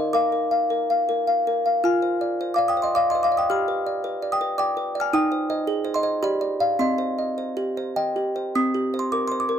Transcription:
Already playing: D#4 A#4 D#5 C6
0.13 A#4 F5 D6
0.32 A#4
0.51 F5
0.70 A#4
0.90 F5
1.09 A#4
1.27 F5
1.47 A#4
1.66 F5
1.84 F4 G#5 F6
2.02 C5
2.21 D5
2.41 C5
2.54 F5 D6
2.59 D5
2.68 G5 D#6
2.77 C5
2.82 D#5 C6
2.95 D5 F5 D6
3.10 D#5 C6
3.15 C5
3.23 F5 D6
3.32 D5
3.37 G5 D#6
3.50 G4 B5 F6
3.68 B4
3.87 D5
4.04 B4
4.22 D5
4.32 G5 D#6
4.41 B4
4.58 D5 G5 D6
4.77 B4
4.95 D5
5.00 G#5 F6
5.13 D#4 G5 D#6
5.32 C5
5.50 C5 D#5
5.67 G#4
5.85 C5
5.94 D#5 C6
6.03 C5 D#5
6.23 G4 D5 B5
6.41 D5
6.60 D5 F5
6.79 C4 D#5 C6
6.98 C5
7.18 D#5
7.38 C5
7.57 G4
7.77 C5
7.96 D#5 G5
8.16 G4
8.36 C5
8.55 C4 D#6
8.74 G4
8.94 C5
8.99 C6
9.12 A#4 D6
9.27 C6
9.32 C5
9.40 D6
9.49 A#4

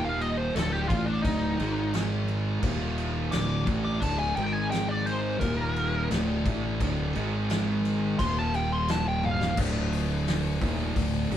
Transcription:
Already playing: D#1 D#2 A#2 D#3 A#3 F4
0.05 F5
0.21 D#5, crash
0.37 C5
0.53 D1 D2 A2 A3 A4 D5, snare, crash
0.57 D3
0.72 G4
0.88 A1 A2 F4, kick, crash
0.92 E3 A3
1.05 D4
1.22 D1 D2 D#4, kick, crash
1.26 A2 D3
1.59 G#1 G#2 D#3 G#3 D#4 A#4, crash
1.94 snare, crash
2.28 crash
2.63 D#1 D#2 A#2 D#3 A#3 F4, kick, crash
2.98 crash
3.32 D1 D2 A2 D3 A3 D4 D6, snare, crash
3.67 A1 A2 E3 A3, kick, crash
3.84 D6
4.00 D1 D2 A2 D3 A5, kick, crash
4.19 G#5
4.36 G#1 G#2 D#3 G#3 D#4 A#4 G5, crash
4.53 G#5
4.71 G5, snare, crash
4.88 D5
5.06 C5, crash
5.40 D#1 D#2 A#2 D#3 A#3 F4 A#4, kick, crash
5.76 crash
6.10 D1 D2 A2 D3 A3 D4, snare, crash
6.46 A1 A2 E3 A3, kick, crash
6.80 D1 D2 A2 D3, kick, crash
7.15 G#1 G#2 D#3 G#3 D#4 A#4, crash
7.50 snare, crash
7.85 crash
8.19 D#1 D#2 A#2 D#3 A#3 F4 C6, kick, crash
8.38 A5
8.54 G5, crash
8.72 C6
8.88 A5, snare, crash
9.08 G5
9.23 F5, high tom
9.41 snare
9.57 D1 D2 A2 D3 F3 A3 D4, kick, crash
9.93 open hi-hat
10.27 snare, open hi-hat
10.62 D#1 D#2 A#2 D#3, kick, open hi-hat
10.96 D1 D2 A2 D3, kick, open hi-hat
11.31 G1 G2 D3 G3, open hi-hat

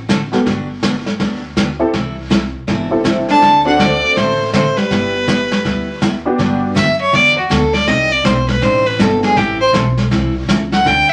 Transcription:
Already playing: A1
0.09 D3 A3 C4 F#4 A4, kick, snare, hi-hat pedal
0.32 B3 F#4 G4 A4, snare
0.46 G1 D3 F#3 B3 D4 G4, brush sweep, kick, snare
0.83 D3 F#3 B3 D4 G4, kick, snare, hi-hat pedal
1.06 snare
1.20 D2 D3 F#3 B3 D4 G4, brush sweep, kick, snare
1.56 D3 F#3 B3 D4 G4, kick, snare, hi-hat pedal
1.79 C4 E4 G4 A4
1.93 C2 C3 E3 G3 C4 E4 A4, brush sweep, kick, snare
2.30 C3 E3 G3 C4 E4 A4, kick, snare, hi-hat pedal
2.67 G1 C3 E3 G3 C4 E4 A4, brush sweep, kick, snare
2.91 C4 E4 G4 A4
3.04 C3 E3 G3 C4 E4 A4, kick, snare, hi-hat pedal
3.29 D4 A5, snare
3.42 D2 D3 A3 C4 F#4 A4, brush sweep, kick, snare
3.65 C4 D4 F#4 A4 F#5
3.78 D3 A3 C4 F#4 A4 D5, kick, snare, hi-hat pedal
4.16 A1 D3 A3 C4 F#4 A4 C5, brush sweep, kick, snare
4.53 D3 A3 C4 F#4 A4 C5, kick, snare, hi-hat pedal
4.77 G3 B4, snare
4.90 G1 G3 B3 E4 G4, brush sweep, kick, snare
5.27 G3 B3 E4 G4, kick, snare, hi-hat pedal
5.52 snare
5.64 D2 G3 B3 E4 G4, brush sweep, kick, snare
6.01 G3 B3 E4 G4, kick, snare, hi-hat pedal
6.25 B3 D4 F#4 G4
6.38 G2 D3 F#3 B3 D4 G4, brush sweep, kick, snare
6.74 F#2 D3 F#3 B3 D4 G4 E5, kick, snare, hi-hat pedal
7.01 C#5
7.12 E2 D3 F#3 B3 D4 G4 D5, brush sweep, kick, snare
7.38 F#4
7.49 D2 D3 F#3 B3 D4 G4 A4, kick, snare, hi-hat pedal
7.74 D5, snare
7.87 C2 C3 G3 C4 D#4 G4 D5 D#5, brush sweep, kick, snare
8.12 D5
8.24 B1 C3 G3 C4 D#4 G4 C5 D5, kick, snare, hi-hat pedal
8.48 B4, snare
8.61 A1 C3 G3 C4 D#4 G4 C5 D5, brush sweep, kick, snare
8.86 B4
8.99 G1 C3 G3 C4 D#4 G4 A4 D5, kick, snare, hi-hat pedal
9.23 G#4, snare
9.36 A1 E3 G3 C4 E4 G4 A4, brush sweep, kick, snare
9.60 C5
9.72 B1 E3 G3 C4 E4 A4, kick, snare, hi-hat pedal
9.97 snare
10.11 C2 E3 G3 C4 E4 A4, brush sweep, kick, snare
10.48 C#2 E3 G3 C4 E4 A4, kick, snare, hi-hat pedal
10.72 F#5, snare
10.84 D2 D3 G3 C4 D4 G4 G5, brush sweep, kick, snare

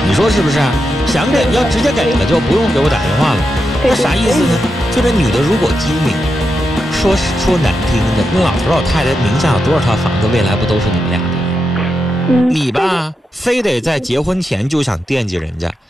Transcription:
0.01 D#2 D#3 A#3 D#4
0.20 D#2 D#3 A#3 D#4
0.28 kick
0.37 C#3 D#3 A#3 D#4, snare, open hi-hat
0.55 C#3 D#3 A#3 D#4
0.72 C#3 D#3 A#3 D#4, kick, open hi-hat
0.90 D#3 A#3 D#4
1.00 kick
1.08 D#2 D#3 A#3 D#4, snare, open hi-hat
1.26 D#2 D#3 A#3 D#4
1.43 D#2 D#3 A#3 D#4, kick, open hi-hat
1.61 D#2 D#3 A#3 D#4
1.70 kick
1.79 D#2 D#3 A#3 D#4, snare, open hi-hat
1.97 D#3 A#3 D#4
2.14 D#2 D#3 A#3 D#4, kick, snare
2.32 A#2 D#3 A#3 D#4, snare
2.50 D#2 D#3 A#3 D#4, snare
2.68 D#3 A#3 D#4, snare
2.85 C#2 C#3 G#3 C#4, kick, crash
3.03 C#2 C#3 G#3 C#4, open hi-hat
3.21 C#3 G#3 C#4, snare, open hi-hat
3.38 C#2 C#3 G#3 C#4, kick, open hi-hat
3.56 C#2 C#3 G#3 C#4, kick, open hi-hat
3.74 C#2 C#3 G#3 C#4, kick, open hi-hat
3.92 C#3 G#3 C#4, snare, open hi-hat
4.09 A#1 A#2 F3 A#3, kick, open hi-hat
4.27 A#1 A#2 F3 A#3, open hi-hat
4.45 A#1 A#2 F3 A#3, open hi-hat
4.63 F2 A#2 F3 A#3, snare, open hi-hat
4.81 A#1 A#2 F3 A#3, kick, open hi-hat
4.98 A#1 A#2 F3 A#3, kick, open hi-hat
5.15 F1 A#2 F3 A#3, kick, open hi-hat
5.33 A#1 A#2 F3 A#3, snare, open hi-hat
5.52 D2 A#2 F3 A#3, open hi-hat
5.69 D#2 D#3 A#3 D#4, kick, open hi-hat
5.88 D#2 D#3 A#3 D#4, open hi-hat
6.05 D#3 A#3 D#4, snare, open hi-hat
6.22 D#2 D#3 A#3 D#4, kick, open hi-hat
6.41 D#2 D#3 A#3 D#4, kick, open hi-hat
6.59 D#2 D#3 A#3 D#4, kick, open hi-hat
6.77 D#3 A#3 D#4, snare, open hi-hat
6.94 G#2 D#3 A#3 D#4, open hi-hat
7.11 F1 F2 C3 F3, kick, open hi-hat
7.29 F1 F2 C3 F3, open hi-hat
7.47 C2 F2 C3 F3, snare, open hi-hat
7.64 F1 F2 C3 F3, kick, open hi-hat
7.82 F1 F2 C3 F3, kick, open hi-hat
8.00 C2 F2 C3 F3, kick, open hi-hat
8.17 F1 F2 C3 F3, snare
8.36 G#1 F2 C3 F3, floor tom
8.52 F1 F2 C3, kick, snare
8.56 F3
8.88 F1 F2 C3 F3, kick, crash

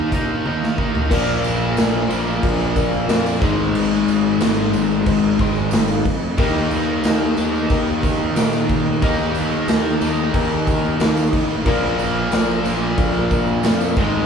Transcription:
Already playing: D#3 A#3 D#4
0.12 A#2 D#3 A#3 D#4, kick, closed hi-hat
0.46 D#2 D#3 A#3 D#4, high tom
0.63 snare
0.78 A1 D#3 A#3 D#4, kick
0.95 floor tom
1.10 A#1 A#2 F3 A#3 F4 A#4 D5, kick, crash, tambourine
1.43 A#1, tambourine, crash
1.77 A#1 F4 A#4 D5, snare, tambourine, crash
2.09 A#1 A#2 F3 A#3, tambourine, crash
2.27 tambourine
2.42 A#1 F4 A#4 D5, kick, crash
2.60 tambourine
2.75 F4 A#4 D5, kick, tambourine, crash
2.93 tambourine
3.08 F2 A#2 F3 A#3 F4 A#4 D5, snare, tambourine, crash
3.26 tambourine
3.40 G#1 G#2 D#3 G#3 G#4 C5 D#5, kick, snare, crash
3.75 G#1, tambourine, crash
3.92 snare
4.07 G#1, tambourine, crash
4.39 G#1 G#2 D#3 G#3 G#4 C5 D#5, snare, tambourine, crash
4.73 G#1, tambourine, crash
4.90 tambourine
5.06 G#1 G#4 C5 D#5, kick, crash
5.23 tambourine
5.39 G#2 D#3 G#3 G#4 C5 D#5 C6, kick, crash
5.56 G#5, tambourine
5.71 G#1 G#4 C5 G5, snare, tambourine, crash
5.75 D#5
5.88 F5, tambourine
6.05 F2 D#5, kick, snare, crash
6.37 D#2 D#3 A#3 D#4 G4 A#4 D#5, kick, tambourine, crash
6.56 snare
6.71 D#2, tambourine, crash
7.04 D#2 G4 A#4 D#5, snare, tambourine, crash
7.37 D#2 D#3 A#3 D#4, tambourine, crash
7.55 tambourine
7.70 D#2 G4 A#4 D#5, kick, crash
7.88 tambourine
8.03 G4 A#4 D#5, kick, tambourine, crash
8.36 A#2 D#3 A#3 D#4 G4 A#4 D#5, snare, tambourine, crash
8.53 tambourine
8.69 kick, crash
9.02 D#2 D#3 A#3 D#4 G4 A#4 D#5, kick, tambourine, crash
9.19 tambourine
9.34 D#2, tambourine, crash
9.52 tambourine
9.67 D#2 G4 A#4 D#5, snare, tambourine, crash
9.85 tambourine
10.01 D#2 D#3 A#3 D#4 A5, tambourine, crash
10.18 G5
10.34 D#2 G4 A#4 D#5 A#5, kick, tambourine, crash
10.51 tambourine
10.67 G4 A#4 D#5 G5, kick, tambourine, crash
10.85 tambourine
10.99 D#2 D#3 A#3 D#4 G4 A#4 D#5 F5, snare, tambourine, crash
11.17 tambourine
11.33 A1 D#5, kick, snare, crash
11.49 tambourine
11.66 A#1 A#2 F3 A#3 F4 A#4 D5, kick, tambourine, crash
11.84 snare
11.99 A#1, tambourine, crash
12.31 A#1 F4 A#4 D5, snare, tambourine, crash
12.64 A#1 A#2 F3 A#3, tambourine, crash
12.81 tambourine
12.98 A#1 F4 A#4 D5, kick, crash
13.14 tambourine
13.31 F4 A#4 D5, kick, tambourine, crash
13.47 tambourine
13.63 F2 A#2 F3 A#3 F4 A#4 D5, snare, tambourine, crash
13.80 tambourine
13.96 G#1 G#2 D#3 G#3 G#4 C5 D#5, kick, snare, crash

